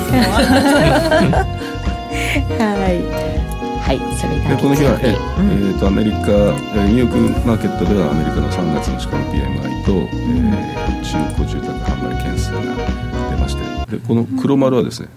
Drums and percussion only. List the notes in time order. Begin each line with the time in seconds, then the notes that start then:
0.11 open hi-hat
0.36 kick, closed hi-hat
0.61 open hi-hat
0.86 kick, snare, clap, closed hi-hat
1.10 open hi-hat
1.36 kick, closed hi-hat
1.61 snare, open hi-hat
1.86 kick, snare, clap, closed hi-hat
2.12 open hi-hat
2.36 kick, closed hi-hat
2.62 open hi-hat
2.87 kick, snare, clap, closed hi-hat
3.11 open hi-hat
3.37 kick, closed hi-hat
3.62 snare, open hi-hat
3.86 kick, snare, clap, closed hi-hat
4.12 open hi-hat
4.37 kick, closed hi-hat
4.62 open hi-hat
4.87 kick, snare, clap, closed hi-hat
5.11 open hi-hat
5.37 kick, closed hi-hat
5.63 snare, open hi-hat
5.87 kick, snare, clap, closed hi-hat
6.12 open hi-hat
6.37 kick, closed hi-hat
6.62 open hi-hat
6.87 kick, snare, clap, closed hi-hat
7.12 open hi-hat
7.36 kick, closed hi-hat, muted conga
7.62 open hi-hat, muted conga
7.87 kick, snare, clap, closed hi-hat, high conga
8.12 open hi-hat, muted conga
8.37 kick, closed hi-hat, low conga
8.62 open hi-hat, muted conga
8.87 kick, snare, clap, closed hi-hat, high conga
9.11 open hi-hat, high conga
9.36 kick, closed hi-hat, muted conga
9.62 snare, open hi-hat, muted conga
9.86 kick, snare, clap, closed hi-hat, high conga
10.12 open hi-hat
10.25 low conga
10.37 kick, closed hi-hat
10.62 open hi-hat, muted conga
10.87 kick, snare, clap, closed hi-hat, high conga
11.12 open hi-hat, high conga
11.37 kick, closed hi-hat, muted conga
11.63 snare, open hi-hat, muted conga
11.87 kick, snare, clap, closed hi-hat, high conga
12.13 open hi-hat
12.38 kick, closed hi-hat, low conga
12.63 open hi-hat, muted conga
12.88 kick, snare, clap, closed hi-hat, high conga
13.13 open hi-hat, high conga
13.38 kick, closed hi-hat, muted conga
13.64 snare, open hi-hat, muted conga